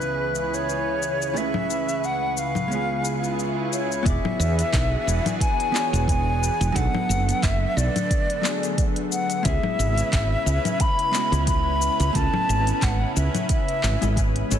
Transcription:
Already playing: analog synth pad C#2 C#3 E3 G#4 B4, hollow-body jazz guitar B3 C#4 E4 G#4 B4, flute B4, synth texture B4 C#6
0.01 cabasa
0.35 cabasa
0.54 flute C#5, cabasa
0.69 cabasa
1.03 cabasa
1.22 cabasa
1.33 hollow-body jazz guitar C#3 A3 C#4 E4, cabasa
1.37 hollow-body jazz guitar G#4 B4, flute E5
1.54 low conga
1.70 cabasa
1.89 cabasa
2.04 flute F#5, cabasa
2.37 flute F5, cabasa
2.55 low conga, cabasa
2.68 analog synth pad C#2 C#3 F4 G#4, hollow-body jazz guitar G#3 B3 C#4, swell, cabasa
2.73 hollow-body jazz guitar F4 G#4
3.05 cabasa
3.24 cabasa
3.39 cabasa
3.73 flute C#5, cabasa
3.92 cabasa
4.03 fretless electric bass E1, analog synth pad E3 B3 D4 F#4 G#4, hollow-body jazz guitar B3 E4 F#4, flute E5, kick, closed hi-hat
4.07 hollow-body jazz guitar G#4 D5, cabasa
4.25 low conga
4.40 fretless electric bass E2, cabasa
4.59 closed hi-hat, cabasa
4.73 fretless electric bass B1, kick, clap, closed hi-hat, cabasa
5.07 fretless electric bass E1, cabasa
5.26 closed hi-hat, low conga, cabasa
5.40 flute G#5, kick, closed hi-hat, cabasa
5.60 closed hi-hat
5.72 hollow-body jazz guitar B3 E4 F#4, clap, cabasa
5.77 hollow-body jazz guitar G#4 C#5
5.93 fretless electric bass E1, closed hi-hat, cabasa
6.08 flute G#5, kick, closed hi-hat, cabasa
6.43 cabasa
6.61 fretless electric bass E1, closed hi-hat, cabasa
6.72 fretless electric bass B1, hollow-body jazz guitar F#3 A3 B3, flute F#5, kick, closed hi-hat
6.77 analog synth pad D3 A3, hollow-body jazz guitar D4 A4, cabasa
6.95 low conga
7.09 fretless electric bass F#1, cabasa
7.29 closed hi-hat, cabasa
7.43 fretless electric bass F#1, flute E5, kick, clap, closed hi-hat, cabasa
7.77 fretless electric bass B1, flute D5, cabasa
7.96 closed hi-hat, low conga, cabasa
8.11 kick, closed hi-hat, cabasa
8.30 closed hi-hat
8.41 hollow-body jazz guitar F#3 A3 B3, clap, cabasa
8.46 hollow-body jazz guitar D4 G#4
8.63 closed hi-hat, cabasa
8.78 kick, closed hi-hat, cabasa
8.96 closed hi-hat
9.12 flute F#5, cabasa
9.30 closed hi-hat, cabasa
9.43 fretless electric bass C#2, analog synth pad C#3 C#4 E4 B4, hollow-body jazz guitar G#3 B3 C#4, flute E5, kick, closed hi-hat, cabasa
9.47 hollow-body jazz guitar E4 G#4
9.63 low conga
9.79 fretless electric bass G#1, cabasa
9.98 closed hi-hat, cabasa
10.13 fretless electric bass G#1, kick, clap, closed hi-hat, cabasa
10.46 fretless electric bass C#2, cabasa
10.65 closed hi-hat, low conga, cabasa
10.80 flute B5, kick, closed hi-hat, cabasa
10.99 closed hi-hat
11.11 hollow-body jazz guitar G#3 B3 C#4, clap, cabasa
11.16 hollow-body jazz guitar E4 F#4
11.32 fretless electric bass C#2, closed hi-hat, cabasa
11.47 flute B5, kick, closed hi-hat, cabasa
11.82 cabasa
12.00 fretless electric bass C#2, closed hi-hat, cabasa
12.13 fretless electric bass C#2, analog synth pad C#3, hollow-body jazz guitar A3 B3 C#4, flute A5, kick, closed hi-hat, cabasa
12.17 hollow-body jazz guitar E4 A4
12.34 low conga
12.49 fretless electric bass G#1, cabasa
12.67 closed hi-hat, cabasa
12.82 fretless electric bass G#1, flute F#5, kick, clap, closed hi-hat, cabasa
13.16 fretless electric bass C#2, flute E5, cabasa
13.35 closed hi-hat, low conga, cabasa
13.49 flute E5, kick, closed hi-hat, cabasa
13.68 closed hi-hat
13.83 fretless electric bass G#1, clap, cabasa
14.01 fretless electric bass G#1, hollow-body jazz guitar G#3 B3 C#4 E4 A4, closed hi-hat, cabasa
14.16 hollow-body jazz guitar G#3 B3 C#4 E4 B4, kick, closed hi-hat, cabasa
14.36 closed hi-hat
14.50 fretless electric bass G#1, hollow-body jazz guitar G#3 B3 C#4 E4 A4, flute C#5, cabasa

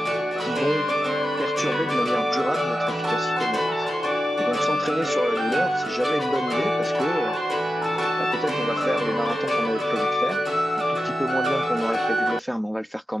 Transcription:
Already playing: cello D2, bagpipes D5, tin whistle D6
0.05 bouzouki A2 E3 D4 F#4
0.14 bouzouki E3 D4 F#4
0.31 bouzouki E3 D4 F#4
0.36 bouzouki A2 E3, bagpipes B4 E5
0.40 bouzouki D4 F#4, tin whistle B5
0.55 bouzouki G2 D3 C4 D4, bagpipes C5, tin whistle C6
0.88 bouzouki G2 D3 C4 D4, bagpipes D5, tin whistle D6
1.02 bouzouki D3 C4 D4, bagpipes E5
1.06 bouzouki G2, bagpipes C5, tin whistle C6
1.18 bagpipes B4 D5
1.24 tin whistle B5
1.35 bouzouki D4, bagpipes D5
1.39 bouzouki D3 C4, bagpipes C5, tin whistle C6
1.55 bouzouki G2 D3 B3 F#4, bagpipes D5, tin whistle D6
1.72 bagpipes B4, tin whistle B5
1.89 bouzouki G2 D3 B3 F#4, bagpipes D5, tin whistle D6
2.01 bouzouki F#4, bagpipes E5
2.06 bouzouki G2 D3 B3, bagpipes D5, tin whistle D6
2.33 bagpipes E5 F#5
2.37 bouzouki D3 B3 F#4, tin whistle E6
2.52 bouzouki A2 E3 D4 F#4, bagpipes D5 F#5
2.58 tin whistle D6
2.68 tin whistle E6
2.74 bagpipes D5 E5
2.80 tin whistle D6
2.87 bouzouki A2 E3 D4 F#4, bagpipes B4, tin whistle B5
3.04 bouzouki A2 E3 D4 F#4, bagpipes A4, tin whistle A5
3.36 bouzouki E3 D4 F#4, bagpipes C5, tin whistle C6
3.53 bouzouki A2 E3 D4 F#4, bagpipes B4, tin whistle B5
3.69 bagpipes A4, tin whistle A5
3.82 bagpipes C5 D5
3.86 bouzouki A2 E3 D4 F#4, tin whistle C6
4.03 bouzouki A2 E3 D4 F#4, bagpipes D5, tin whistle D6
4.37 bouzouki E3 D4 F#4
4.51 bouzouki G2 D3 C4, bagpipes E5, tin whistle D6
4.55 bouzouki D4, bagpipes D5
4.84 bouzouki G2 D3 C4 D4, bagpipes F#5
4.89 bagpipes E5, tin whistle E6
5.00 bouzouki G2 D3 C4 D4, bagpipes F#5
5.04 bagpipes D5, tin whistle D6
5.35 bouzouki D3 C4 D4, bagpipes G5, tin whistle G6
5.52 bouzouki G2 D3 B3 F#4, bagpipes F#5, tin whistle F#6
5.83 bouzouki G2 D3 B3 F#4, bagpipes E5
5.87 tin whistle E6
6.00 bouzouki G2 D3 B3 F#4, bagpipes D5, tin whistle D6
6.19 bagpipes B4, tin whistle B5
6.33 bouzouki D3 B3 F#4, bagpipes C5, tin whistle C6
6.47 bouzouki A2 E3, bagpipes D5 E5
6.51 bouzouki D4 F#4, tin whistle D6
6.83 bouzouki A2 E3 D4 F#4
6.95 tin whistle B5
6.99 bouzouki A2 E3 D4 F#4, bagpipes A4
7.04 tin whistle A5
7.17 bagpipes B4
7.28 bagpipes C5 D5
7.33 bouzouki E3 D4 F#4, tin whistle C6
7.49 bouzouki A2 E3 D4 F#4, bagpipes B4, tin whistle B5
7.82 bouzouki A2 E3 D4 F#4, bagpipes A4, tin whistle A5
7.95 bouzouki A2 D4 F#4, bagpipes A4 B4
7.99 bouzouki E3, tin whistle A5
8.32 bouzouki E3 D4 F#4, bagpipes B4, tin whistle B5
8.44 bouzouki G2 D3 C4, bagpipes C5 D5
8.48 bouzouki D4, tin whistle C6
8.76 bagpipes E5, tin whistle E6
8.80 bouzouki G2 D3 C4 D4, bagpipes D5
8.85 tin whistle D6
8.97 bouzouki G2 D3 C4 D4, bagpipes C5, tin whistle C6
9.09 bagpipes B4 D5
9.16 tin whistle B5
9.26 bouzouki D4, bagpipes D5, tin whistle D6
9.30 bouzouki D3 C4, bagpipes C5, tin whistle C6
9.47 bouzouki G2 D3 B3 F#4, bagpipes D5, tin whistle D6
9.63 bagpipes B4, tin whistle B5
9.75 bagpipes D5 E5
9.79 bouzouki G2 D3 B3 F#4, tin whistle D6
9.91 bagpipes E5
9.96 bouzouki G2 D3 B3 F#4, bagpipes D5, tin whistle D6
10.29 bouzouki D3 B3 F#4, tin whistle F#6
10.45 bouzouki A2 E3 D4 F#4, bagpipes E5, tin whistle E6
10.75 bouzouki A2, bagpipes D5 F#5
10.79 bouzouki E3 D4 F#4, tin whistle D6
10.95 bouzouki A2 E3 D4 F#4, bagpipes E5, tin whistle E6
11.27 bouzouki E3 D4 F#4, bagpipes F#5, tin whistle F#6
11.44 bouzouki A2 E3 D4 F#4, bagpipes D5, tin whistle D6
11.57 bagpipes E5 F#5
11.64 tin whistle E6
11.73 bouzouki A2, bagpipes E5 F#5
11.77 bouzouki E3 D4 F#4, tin whistle E6
11.90 bouzouki F#4, bagpipes F#5 G#5
11.94 bouzouki A2 E3 D4, tin whistle F#6
12.04 bagpipes G5
12.15 bagpipes F#5
12.26 bouzouki E3 D4 F#4, bagpipes B4
12.30 tin whistle B5

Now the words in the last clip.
qui vont perturber de manière durable notre efficacité motrice. Et donc s'entraîner sur la douleur, c'est jamais une bonne idée parce que euh, bah, peut-être on va faire le marathon qu'on avait prévu de faire, un tout petit peu moins bien qu'on aurait prévu de le faire, mais on va le faire quand